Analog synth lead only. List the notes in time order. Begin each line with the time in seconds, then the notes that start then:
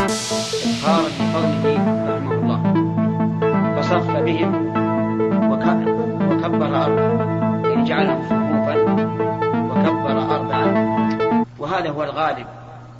0.08 A3
0.31 A3
0.53 A4
0.64 A#3
0.87 G3
0.97 E4
1.20 A3
1.42 A3
1.64 A4
1.75 G3
1.86 A3
2.08 A3
2.31 A4
2.42 A#3
2.64 G3
2.75 E4
2.97 A3
3.20 A3
3.42 A4
3.53 G3
3.64 A3
3.86 A3
4.08 A4
4.20 A#3
4.42 G3
4.53 E4
4.75 A3
4.97 A3
5.19 A4
5.31 G3
5.42 A3
5.64 A3
5.86 A4
5.98 A#3
6.20 G3
6.31 E4
6.53 A3
6.75 E4
6.87 A3
6.97 A3
7.09 A#3
7.19 A3
7.42 A3
7.64 A4
7.75 A#3
7.98 G3
8.08 E4
8.31 A3
8.53 A3
8.75 A4
8.86 G3
8.97 A3
9.19 A3
9.42 A4
9.53 A#3
9.75 G3
9.86 E4
10.08 A3
10.31 A3
10.53 A4
10.64 G3
10.75 A3
10.97 A3
11.20 A4
11.31 A#3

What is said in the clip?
إظهارا لفضله رحمه الله. فصف بهم وكبر أربعا يعني جعلهم صفوفا وكبر أربعا. وهذا هو الغالب